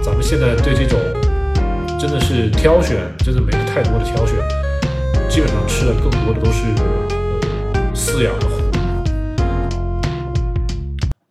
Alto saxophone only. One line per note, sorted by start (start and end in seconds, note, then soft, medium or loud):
0.00 0.30 G#4 medium
0.29 0.63 A#4 loud
0.61 0.83 C#5 loud
0.81 0.96 C5 loud
0.94 1.12 A#4 loud
1.15 1.29 G#4 medium
1.28 1.61 G4 loud
1.60 2.56 F4 medium
3.54 3.88 G4 loud
3.86 4.21 F4 loud
4.19 4.42 G#4 loud
4.40 4.61 D#5 loud
4.63 4.84 C#5 medium
4.83 5.17 C5 loud
5.16 5.49 C#5 loud
5.47 5.72 C5 loud
5.71 5.92 A#4 medium
5.91 6.12 G#4 medium
6.14 6.36 F4 medium
6.34 6.45 D#4 medium
6.45 6.79 F4 medium
6.78 7.10 G#4 loud
7.10 7.71 G#4 medium
7.74 7.89 G4 medium
8.07 8.40 A#4 loud
8.39 8.72 G#4 medium
8.72 9.07 F4 medium
9.06 9.38 D#4 medium
9.39 9.69 F4 medium
9.71 10.97 F4 medium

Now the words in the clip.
咱们现在对这种真的是挑选，真的没得太多的挑选，基本上吃的更多的都是呃饲养的湖鱼。嗯，